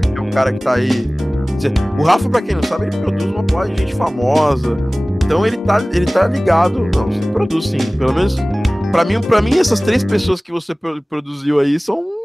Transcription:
<<
  \new Staff \with { instrumentName = "Tine electric piano" } { \time 6/8 \key f \dorian \tempo 4. = 70 << { r8 <b' c''>8 r2 | r4. ees''8 d''8 bes'8~ | bes'8 c''8 r2 | r4. ees''8 d''8 bes'8~ |
bes'8 c''8 r4 aes''16 c''16 f''16 aes''16 | bes''16 g''16 d''16 bes'16 c''16 f'16 bes'16 d''16 c''8 r8 | } \\ { <aes c' d' f' g'>8 <aes c' d' f' g'>8 <aes c' d' f' aes'>4 <aes c' d' f' bes'>8 <aes c' d' f' g'>8 | <g bes d' f' g'>8 <g bes d' f' bes'>8 <g bes d' f' g'>4 <g bes d' f' bes'>8 <g bes d' f' g'>8 | <aes c' d' f' g'>8 <aes c' d' f' bes'>8 <aes c' d' f' g'>4 <aes c' d' f' bes'>8 <aes c' d' f' aes'>8 | <g bes d' f' g'>8 <g bes d' f' bes'>8 <g bes d' f' bes'>4 <g bes d' f' g'>8 <g bes d' f' g'>8 |
<aes c' d' f' g'>8 <aes c' d' f' g'>8 <aes c' d' f' g'>4 <aes c' d' f' bes'>8 <aes c' d' f' g'>8 | <g bes d' f' g'>8 <g bes d' f' g'>8 <g bes d' f' g'>4 <g bes d' f' g'>8 <g bes d' f' bes'>8 | } >> }
  \new Staff \with { instrumentName = "Fretless electric bass" } { \clef bass \time 6/8 \key f \dorian aes,16 aes,8 aes,16 r16 aes,8 d,8 c,8 aes,16 | g,16 g,16 r16 g,16 r16 d,16 r16 g,8 g,8 g,16 | aes,16 aes,8 aes,16 r16 aes,8 d,8 c,8 ges,16 | g,16 g,16 r16 g,16 r16 d,16 r16 g,8 g,8 f,16 |
aes,16 aes,8 aes,16 r16 aes,8 d,8 c,8 aes,16 | g,16 g,16 r16 g,16 r16 d,16 r16 g,8 g,8 f,16 | }
  \new DrumStaff \with { instrumentName = "Drums" } \drummode { \time 6/8 <hh bd>8 hh8 hh8 <hh sn>8 hh8 hh8 | <hh bd>8 hh8 hh8 <hh sn>8 hh8 hh8 | <hh bd>8 <hh bd>8 hh8 <hh sn>8 hh8 hh8 | <hh bd>8 hh8 hh8 <hh sn>8 hh8 hh8 |
<hh bd>8 hh8 hh8 <hh sn>8 hh8 hh8 | <hh bd>8 hh8 hh8 <hh sn>8 hh8 hh8 | }
>>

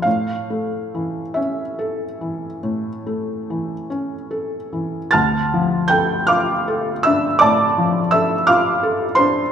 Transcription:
<<
  \new Staff \with { instrumentName = "Felt piano" } { \time 12/8 \key d \minor \tempo 4. = 50 f''4. e''2. r4. | <a'' f''' a'''>4 <g'' g'''>8 <f'' d''' f'''>4 <e'' e'''>8 <d'' a'' d'''>4 <e'' e'''>8 <f'' d''' f'''>4 <c'' c'''>8 | }
  \new Staff \with { instrumentName = "Felt piano" } { \time 12/8 \key d \minor a,8 a8 e8 cis'8 a'8 e8 a,8 a8 e8 cis'8 a'8 e8 | d,8 f8 a'8 f'8 a'8 d'8 a,8 f8 a'8 f'8 a'8 d'8 | }
>>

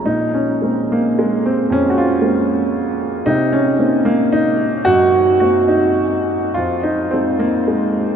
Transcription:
<<
  \new Staff \with { instrumentName = "Grand piano" } { \time 3/4 \key bes \minor \tempo 4 = 112 ees'8 des'8 r8 bes8 aes8 c'8 | des'16. ges'32 f'2 r8 | ees'8 des'8 r8 bes8 ees'4 | ges'4 ges'8 ees'4 r8 |
f'8 ees'8 c'8 bes8 aes8 r8 | }
  \new Staff \with { instrumentName = "Grand piano" } { \time 3/4 \key bes \minor bes,4 <aes bes c' des'>4 r4 | f,4 <aes bes c' des'>4 r4 | c4 <bes c' ees'>4 r4 | ges,4 <bes c' ees'>4 r4 |
f,4 <f aes ees'>4 r4 | }
>>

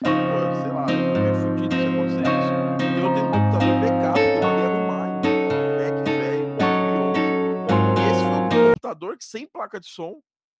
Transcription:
<<
  \new Staff \with { instrumentName = "Tine electric piano" } { \time 4/4 \key des \major \tempo 4 = 110 << { <c' ees'' f'' des'''>1 | <c' ees'' f'' des'''>1 | <a' ees'' ges'' des'''>1 | <a' ees'' ges'' des'''>2 <ges' bes' f'' aes'' c'''>2 | } \\ { r1 | r4. bes''8 aes''8 f''8 f''8 des''8 | r1 | r2 r8 aes''8 f''4 | } >> }
  \new Staff \with { instrumentName = "Alto flute" } { \time 4/4 \key des \major r1 | r1 | r1 | r2. r8 bes'8 | }
  \new Staff \with { instrumentName = "Nylon-string guitar" } { \time 4/4 \key des \major << { <f c' ees'>4 r8 <f c' ees'>4. <f c' ees'>4 | <f c' ees'>4 <f c' ees'>4 r8 <f c' ees'>4 <des' ees' a'>8~ | <des' ees' a'>4. <des' ees' a'>4. <des' ees' a'>8 r8 | <des' ees' a'>4 <des' ees' a'>8 r8 <ges c' f'>8 <ges c' f'>4 <f bes ees'>8 | } \\ { des2 aes,2 | des2 aes,2 | ges2 des2 | ges2 aes,2 | } >> }
>>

